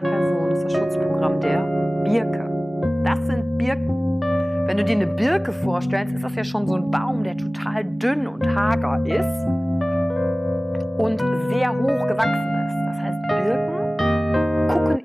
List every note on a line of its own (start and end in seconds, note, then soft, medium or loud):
0.00 1.08 D#3 medium
0.00 1.09 F#3 medium
0.00 1.09 C#4 medium
0.05 0.70 F4 medium
0.05 0.76 C#5 medium
0.74 1.40 F#4 medium
0.74 1.45 D#5 medium
1.09 1.40 D#3 soft
1.09 1.40 F#3 soft
1.09 1.40 C#4 medium
1.43 2.09 G#4 medium
1.43 2.09 F5 medium
2.83 3.83 F2 soft
2.83 3.84 D#3 soft
2.83 3.84 A#3 soft
2.83 4.18 C5 medium
3.88 5.58 G2 soft
3.88 5.58 F3 soft
3.88 5.58 C4 medium
4.22 5.22 D5 medium
5.62 6.12 C#3 soft
5.62 6.12 F#3 soft
5.62 6.13 B3 soft
6.67 8.37 D#3 soft
6.67 8.37 G#3 soft
6.67 8.37 C#4 medium
8.41 9.41 F2 soft
8.41 9.42 D#3 soft
8.41 9.42 A#3 soft
8.41 9.13 C5 medium
9.11 9.76 E5 medium
9.46 10.46 G2 soft
9.46 10.46 F3 soft
9.46 10.47 C4 medium
9.81 10.08 D5 medium
10.10 10.15 B4 soft
10.16 10.81 C5 medium
11.20 12.21 C#3 soft
11.20 12.21 F#3 soft
11.20 12.21 B3 soft
11.20 11.85 B4 medium
11.88 12.25 D#5 medium
12.23 13.95 D#3 soft
12.23 13.95 G#3 soft
12.23 13.95 C#4 medium
12.23 13.23 F5 medium
13.24 13.29 F5 medium
13.29 13.96 G#4 medium
13.29 13.98 D#5 medium
13.99 14.98 F2 medium
13.99 14.98 D#3 soft
13.99 14.98 A#3 medium
13.99 14.32 G4 medium
13.99 14.35 D#5 loud
14.34 14.67 D#4 medium
14.34 14.70 C5 medium
14.69 14.98 D#4 medium
14.69 14.98 A#4 medium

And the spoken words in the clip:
Person, ist das Schutzprogramm der Birke. Das sind Birken. Wenn du dir eine Birke vorstellst, ist das ja schon so ein Baum, der total dünn und hager ist und sehr hoch gewachsen ist. Das heißt, Birken gucken